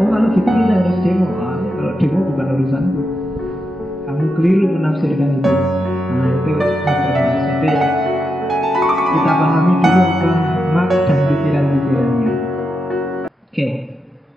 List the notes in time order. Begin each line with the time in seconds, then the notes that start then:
Already playing: C#2 B3 F5
0.06 C#4 G#4
0.47 F#2 F#5
0.90 F#4
1.29 A3
1.71 F#4
2.12 C#4
2.54 C#3
2.97 A3
3.39 F#4
3.79 A3
4.20 F#4
4.62 C#4
5.04 C#3
5.44 F#2 C#5
5.85 F#4
6.25 A3
6.60 F#4 D5
6.87 F#5
6.98 C#4
7.15 E5
7.33 C#3
7.68 A3 F#5
7.75 G#5
7.81 F#5
8.06 F#4
8.41 A3
8.50 G#5
8.63 A5
8.75 F#4 B5
8.82 C#6
8.89 D6
8.98 C#6
9.06 B5
9.11 C#4
9.17 A5
9.28 G#5
9.48 C#3
9.84 F#2 F#5
10.21 F#4
10.56 A#3
10.90 F#4 C#5
11.26 E4
11.61 C#3
11.94 A#3
12.26 F#4
12.58 A#3
12.90 F#4
13.24 E4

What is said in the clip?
Oh kalau gitu kita harus demo. Ah, ya, kalau demo bukan urusanku. Kamu keliru menafsirkan itu. Nah itu Habermas. Jadi kita pahami dulu apa mak dan pikiran-pikirannya. Oke.